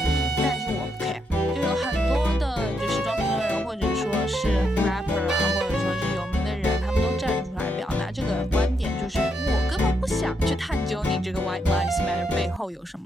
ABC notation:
X:1
M:4/4
L:1/8
Q:"Swing" 1/4=191
K:Dmix
V:1 name="Violin"
f6 z2 | G B2 d e B z2 | A ^c2 e g e z2 | F A2 c B A G2 |
B d2 B ^c3 z | z2 d c3 z2 | z8 | z2 e d3 z2 |
z8 | z2 g =f3 z2 |]
V:2 name="Steel-string acoustic guitar"
[D,A,CFA] z [D,A,CFA] z [D,A,CFA] z [D,A,CFA] z | [E,G,DEB] z [E,G,DEB] z [E,G,DEB] z [E,G,DEB] z | [^C,E,A,^CG] z [C,E,A,CG] z [C,E,A,CG] z [C,E,A,CG] z | [D,A,CFA] z [D,A,CFA] z [B,,G,A,^DG] z [B,,G,A,DG] z |
[E,G,DEB] z [E,G,DEB] z [^C,E,A,^CG] z [C,E,A,CG] z | [D,A,CFA] z [D,A,CFA] z [D,A,CFA] z [D,A,CFA] z | [D,=F,B,DG] z [D,F,B,DG] z [D,F,B,DG] z [D,F,B,DG] z | [D,A,CFA] z [D,A,CFA] z [D,A,CFA] z [D,A,CFA] z |
[E,G,CEA] z [E,G,CEA] z [D,A,CFA] z [D,A,CFA] z | [D,=F,B,DG] z [D,F,B,DG] z [D,F,B,DG] z [D,F,B,DG] z |]
V:3 name="Upright bass" clef=bass
D,,4 A,,,4 | E,,4 B,,,4 | A,,,4 E,,,4 | D,,4 B,,,4 |
E,,4 A,,,4 | D,,2 C,,2 E,,2 D,, z | G,,,2 A,,,2 B,,,2 C,,2 | D,, z E,,2 C,,2 B,,,2 |
A,,,2 E,,2 D,,2 F,,2 | G,,2 E,,2 =F,,2 E,,2 |]